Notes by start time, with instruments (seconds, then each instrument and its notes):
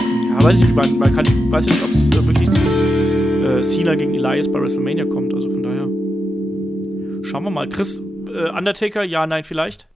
Already playing: tine electric piano A3 A#3 C4 F4 A#5
0.40 fingered electric bass A#1, tine electric piano A3 A#3 C4 F4, closed hi-hat
0.62 kick, cross-stick
0.83 closed hi-hat
1.05 muted fingered electric bass stroke, kick
1.25 fingered electric bass C2, kick, cross-stick, closed hi-hat
1.68 snare, closed hi-hat
1.94 fingered electric bass D2
2.12 fingered electric bass D#1, closed hi-hat, mid tom
2.36 floor tom
2.47 tine electric piano G3
2.52 fingered electric bass E1, tine electric piano D4, kick, crash
2.57 tine electric piano E4
2.61 tine electric piano F#4
2.66 tine electric piano A4